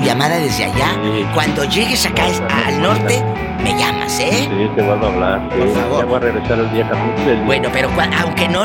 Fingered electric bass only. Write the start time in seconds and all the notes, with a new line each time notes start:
0.00 D3
0.50 D3
0.73 A1
1.20 A1
1.43 D2
1.92 D2
2.16 F#2
2.65 F#2
2.87 A2
3.36 D#2
3.59 E1
4.06 E1
4.30 A1
4.79 A1
5.02 C#2
5.50 C#2
5.72 E2
6.21 E2
6.45 A1
6.93 A1
7.16 D2
7.65 D2
7.88 F#2
8.36 F#2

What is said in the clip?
llamada desde allá. Cuando llegues acá No, al norte. Me llamas, ¿eh? Sí, te vuelvo a hablar. sí. Por favor. Ya voy a regresar el día 14 del día. Bueno, pero aunque no